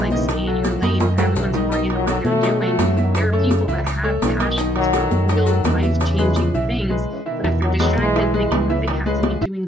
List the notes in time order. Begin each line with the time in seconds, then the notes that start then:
Already playing: B1
0.10 C#3 D#3 E3 D#4 D#5, high conga, maracas
0.28 B2 D#3, high bongo, high timbale, maracas
0.46 A2 C#3 F#3 F#4 A4, high conga
0.64 high bongo, high conga, high timbale, low timbale, maracas
0.82 F#2 D#3 D#4 D#5, high bongo, high conga, high timbale, maracas
1.00 high bongo, high conga, high timbale, maracas
1.18 F#3 F#4 A4, high bongo, low conga, low timbale, maracas
1.35 B1 C#3 E3, high bongo, low bongo, maracas
1.54 B2 D#3 D#4 D#5, high bongo, low conga, low timbale, maracas
1.72 D#3 D#4 D#5, high bongo, maracas
1.90 D#3 F#3, high bongo, high conga, high timbale
2.07 D#3 F#3 F#4 A4, high bongo, high conga, high timbale, low timbale, maracas
2.25 B2 F#3 A3, high bongo, high conga, maracas
2.43 D#3 D#4 D#5, high bongo, high conga, high timbale, maracas
2.61 F#3 A3 F#4 A4, high bongo, high conga
2.79 F#2, high bongo, low bongo, high conga, high timbale, low timbale, maracas
2.96 D#3 E3 F#3 E4 E5, high conga, maracas
3.15 C#3 E3, high bongo, high conga, high timbale, maracas
3.32 A2 C#3 A3 A4 C#5, high conga
3.50 high bongo, high conga, high timbale, low timbale, maracas
3.68 C#2 E3 E4 E5, high bongo, high conga, maracas
3.87 high bongo, high conga, high timbale, maracas
4.04 A3 A4 C#5, high bongo, high conga
4.22 B1 C#3 E3, high bongo, low bongo, high conga, high timbale, low timbale, maracas
4.33 E3
4.39 B2 D#3 D#4 D#5, high bongo, high conga, high timbale, maracas
4.57 D#3 D#4 D#5, high bongo, maracas
4.75 D#3 F#3, high bongo, high conga, high timbale
4.93 F#3 F#4 A4, high bongo, high conga, high timbale, low timbale, maracas
5.11 F#2, high bongo, high conga, maracas
5.29 D#3 F#3 D#4 D#5, high bongo, high conga, high timbale, maracas
5.46 F#3 F#4 A4, high bongo, high conga, maracas
5.64 E2 B2 D#3, high bongo, low bongo, high conga, high timbale, low timbale, maracas
5.83 C#3 E3 E4 E5, high conga, maracas
6.00 high bongo, high conga, high timbale, maracas
6.18 G#3 G#4 B4, high conga, maracas
6.36 high bongo, high conga, high timbale, low timbale, maracas
6.54 B1 E3 E4 E5, high bongo, high conga, maracas
6.90 G#3 G#4 B4
7.09 C#3 E3
7.26 B2 D#3 E3 E4 E5
7.44 E2 E3 E4 E5, high bongo, high conga
7.62 D#3 F#3, high bongo, high conga, high timbale
7.79 D#3 F#3 G#3 G#4 B4, high bongo, high conga, high timbale, low timbale
7.97 B1 E3 G#3, high bongo, high conga
8.15 E3 E4 E5, high bongo, high conga, high timbale
8.33 E3 G#3 G#4 B4, high bongo, high conga
8.51 C#2, high bongo, low bongo, high conga, high timbale, low timbale
8.69 C#3 E3 E4 E5, high conga
8.88 B2 D#3, high bongo, high timbale
9.05 A2 C#3 G#3 G#4 B4, high conga
9.23 high bongo, high conga, high timbale, low timbale
9.41 G#1 E3 E4 E5, high bongo, high conga